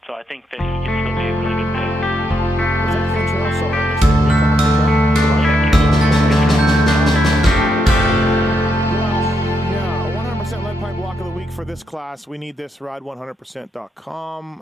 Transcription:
0.58 F1 F3 G3 F4 A4
0.88 A3
1.17 F3
1.46 A3
1.75 C4
2.03 G4
2.30 F1 F3
2.59 A3
2.88 F3
3.16 A3
3.45 C4
3.73 G4
4.01 D2 D3 E3 D4 E6, kick, ride
4.30 A3 F6
4.59 D3 E6, ride
4.88 A3
5.16 D4, cross-stick, ride
5.44 E4
5.73 D2 D3 E6, kick, snare
5.92 snare
6.01 A3 A6
6.11 snare
6.30 D3, snare
6.49 snare
6.59 A3 G6
6.67 snare
6.86 D4, snare
7.06 snare
7.16 E4
7.25 snare
7.43 F1 F3 G3 A3 C4 F4 G4 A4 F6, kick, snare
7.86 F1 F3 A3 C4 G4 F6, kick, crash

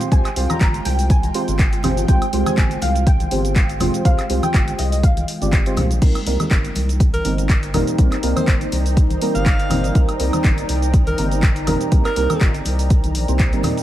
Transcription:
Already playing: G#3 F4 G5
0.01 closed hi-hat, shaker
0.11 C2 G#3 C4 F4 G4 C5 G#5, kick, closed hi-hat, shaker
0.25 clap, closed hi-hat, high woodblock, shaker
0.36 C2 G#3 C4 F4 G4 C5, open hi-hat
0.50 A#5, closed hi-hat, high conga, high woodblock, shaker
0.61 G1, kick, clap, closed hi-hat, shaker
0.74 closed hi-hat, shaker
0.85 C2 G5, open hi-hat, muted conga
0.99 open hi-hat, shaker
1.10 G#5, kick, closed hi-hat, shaker
1.23 closed hi-hat, high conga, shaker
1.34 G#3 C4 F4 G4 C5, open hi-hat
1.48 G1, closed hi-hat, shaker
1.59 kick, clap, closed hi-hat, shaker
1.73 closed hi-hat, shaker
1.83 G#3 C4 F4 G4 C5, open hi-hat, high conga, low conga, high woodblock
1.97 closed hi-hat, shaker
2.08 C2 G#3 C4 F4 G4 C5 G5, kick, closed hi-hat, shaker
2.22 closed hi-hat, high woodblock, shaker
2.33 C2 G#3 C4 F4 G4 C5, open hi-hat
2.46 G#5, closed hi-hat, high conga, high woodblock, shaker
2.58 G1, kick, clap, closed hi-hat, shaker
2.71 closed hi-hat, shaker
2.82 C2 F5, open hi-hat, muted conga
2.96 closed hi-hat, shaker
3.07 G5, kick, closed hi-hat, shaker
3.20 closed hi-hat, high conga, shaker
3.31 G1 G#3 C4 F4 G4 C5, open hi-hat
3.45 closed hi-hat, shaker
3.56 kick, clap, closed hi-hat, shaker
3.69 closed hi-hat, shaker
3.80 G#3 C4 F4 G4 C5, open hi-hat, high conga, low conga, high woodblock
3.94 closed hi-hat, shaker
4.05 C2 G#3 C4 F4 G4 C5 F5, kick, closed hi-hat, shaker
4.19 clap, closed hi-hat, high woodblock, shaker
4.29 C2 G#3 C4 F4 G4 C5, open hi-hat
4.43 G5, closed hi-hat, high conga, high woodblock, shaker
4.54 G1, kick, clap, closed hi-hat, shaker
4.68 closed hi-hat, shaker
4.79 C2 D#5, open hi-hat, muted conga
4.92 open hi-hat, shaker
5.03 F5, kick, closed hi-hat, shaker
5.17 closed hi-hat, high conga, shaker
5.28 open hi-hat
5.41 G1 G#3 C4 F4 G4 D5, closed hi-hat, shaker
5.53 kick, clap, closed hi-hat, shaker
5.66 G#3 C4 F4 G4 C5, closed hi-hat, shaker
5.77 C2, open hi-hat, high conga, low conga, high woodblock
5.91 A#1, closed hi-hat, shaker
6.02 C2 G3 A#3 C4 D#4 A#4 D5 D#5 G5, kick, closed hi-hat, crash, shaker
6.15 closed hi-hat, high woodblock, shaker
6.26 C2 G3 A#3 C4 D#4 A#4, open hi-hat
6.40 C5, closed hi-hat, high conga, high woodblock, shaker
6.51 G1, kick, clap, closed hi-hat, shaker
6.65 closed hi-hat, shaker
6.71 A#5
6.75 C2, open hi-hat, muted conga
6.89 closed hi-hat, shaker
7.00 kick, closed hi-hat, shaker
7.14 A#4, closed hi-hat, high conga, shaker
7.25 G1 G3 A#3 C4 D#4 A#4, open hi-hat
7.38 closed hi-hat, shaker
7.49 kick, clap, closed hi-hat, shaker
7.63 closed hi-hat, shaker
7.74 G3 A#3 C4 D#4 A#4, open hi-hat, high conga, low conga, high woodblock
7.87 closed hi-hat, shaker
7.98 C2 G3 A#3 C4 D#4 A#4, kick, closed hi-hat, shaker
8.12 clap, closed hi-hat, high woodblock, shaker
8.23 C2 G3 A#3 C4 D#4 A#4, open hi-hat
8.36 C5, closed hi-hat, high conga, high woodblock, shaker
8.48 G1 C5, kick, clap, closed hi-hat, shaker
8.61 closed hi-hat, shaker
8.72 C2, open hi-hat, muted conga
8.86 open hi-hat, shaker
8.97 kick, closed hi-hat, shaker
9.10 closed hi-hat, high conga, shaker
9.21 G3 A#3 C4 D#4 A#4, open hi-hat
9.35 G1 F5, closed hi-hat, shaker
9.46 kick, clap, closed hi-hat, shaker
9.59 closed hi-hat, shaker
9.70 G3 A#3 C4 D#4 A#4, open hi-hat, high conga, low conga, high woodblock
9.84 closed hi-hat, shaker
9.95 C2 G3 A#3 C4 D#4 A#4, kick, closed hi-hat, shaker
10.09 closed hi-hat, high woodblock, shaker
10.20 C2 G3 A#3 C4 D#4 A#4, open hi-hat
10.33 closed hi-hat, high conga, high woodblock, shaker
10.44 G1, kick, clap, closed hi-hat, shaker
10.58 closed hi-hat, shaker
10.69 C2, open hi-hat, muted conga
10.82 closed hi-hat, shaker
10.94 kick, closed hi-hat, shaker
11.07 A#4, closed hi-hat, high conga, shaker
11.18 G1 G3 A#3 C4 D#4 A#4, open hi-hat
11.31 closed hi-hat, shaker
11.43 kick, clap, closed hi-hat, shaker
11.56 closed hi-hat, shaker
11.67 G3 A#3 C4 D#4 A#4, open hi-hat, high conga, low conga, high woodblock
11.81 closed hi-hat, shaker
11.92 C2 G3 A#3 C4 D#4 A#4, kick, closed hi-hat, shaker
12.05 A#4, clap, closed hi-hat, high woodblock, shaker
12.16 C2 G3 A#3 C4 D#4 A#4, open hi-hat
12.30 closed hi-hat, high conga, high woodblock, shaker
12.41 G1, kick, clap, closed hi-hat, shaker
12.54 closed hi-hat, shaker
12.65 C2, open hi-hat, muted conga
12.79 open hi-hat, shaker
12.90 kick, closed hi-hat, shaker
13.04 closed hi-hat, high conga, shaker
13.15 A#1, open hi-hat
13.28 C2 G3 A#3 C4 D#4 C5, closed hi-hat, shaker
13.39 kick, clap, closed hi-hat, shaker
13.53 G1 G3 A#3 C4 D#4 A#4, closed hi-hat, shaker
13.63 open hi-hat, high conga, low conga, high woodblock
13.78 closed hi-hat, shaker

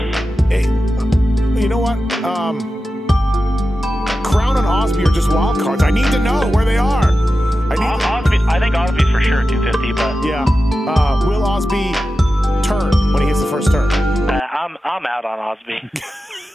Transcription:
Already playing: A1 A3 C4 F4 G4 A4 G5
0.14 clap, closed hi-hat
0.39 A1 A3, kick, closed hi-hat
0.63 A4, closed hi-hat
0.88 closed hi-hat
1.00 closed hi-hat
1.12 A1 A3 A4, kick, closed hi-hat
1.37 A4, closed hi-hat
1.61 C4, closed hi-hat
1.86 A3, closed hi-hat
2.11 A4, clap, closed hi-hat
2.35 C4, closed hi-hat
2.60 A3, closed hi-hat
2.85 A4, closed hi-hat
3.09 G1 G3 D4 F4 A4 B4 G5 D6, kick, closed hi-hat
3.33 F4, closed hi-hat
3.58 G3, closed hi-hat
3.71 F1
3.83 G5 B5, closed hi-hat
4.08 clap, closed hi-hat
4.32 G1 G3 E6, kick, closed hi-hat
4.57 G5, closed hi-hat
4.81 closed hi-hat
4.94 closed hi-hat
5.06 G1 G3 D6, kick, closed hi-hat
5.30 G5, closed hi-hat
5.55 F4, closed hi-hat
5.80 G1 G3 F6, kick, closed hi-hat
6.04 G5, clap, closed hi-hat
6.29 F4, closed hi-hat
6.42 cross-stick
6.53 G1 G3, kick, closed hi-hat
6.78 G5, closed hi-hat
6.90 closed hi-hat
7.02 A1 A3 C4 G4 A4 E6, kick, closed hi-hat
7.27 C4, closed hi-hat
7.52 A3, closed hi-hat
7.76 A4 C6, closed hi-hat
8.01 clap, closed hi-hat
8.26 A1 A3 F6, kick, closed hi-hat
8.50 A4, closed hi-hat
8.75 closed hi-hat
8.87 closed hi-hat
8.99 A1 A3 E6, kick, closed hi-hat
9.24 A4, closed hi-hat
9.48 C4, closed hi-hat
9.73 A3 D6, cross-stick, closed hi-hat
9.98 A4 C6, clap, closed hi-hat
10.22 C4, closed hi-hat
10.46 A1 A3 B5, kick, closed hi-hat
10.71 A4 A5, closed hi-hat
10.96 G1 G3 D4 F4 A4 B4 G5 D6, kick, closed hi-hat
11.20 F4, closed hi-hat
11.45 G3, closed hi-hat
11.58 F1
11.70 G5 B5, closed hi-hat
11.95 clap, closed hi-hat
12.19 G1 G3 E6, kick, closed hi-hat
12.44 G5, closed hi-hat
12.68 closed hi-hat
12.81 closed hi-hat
12.93 G1 G3 D6, kick, closed hi-hat
13.17 G5, closed hi-hat
13.42 F4, closed hi-hat
13.67 G1 G3 F6, kick, closed hi-hat
13.91 G5, clap, closed hi-hat
14.16 F4, closed hi-hat
14.29 cross-stick

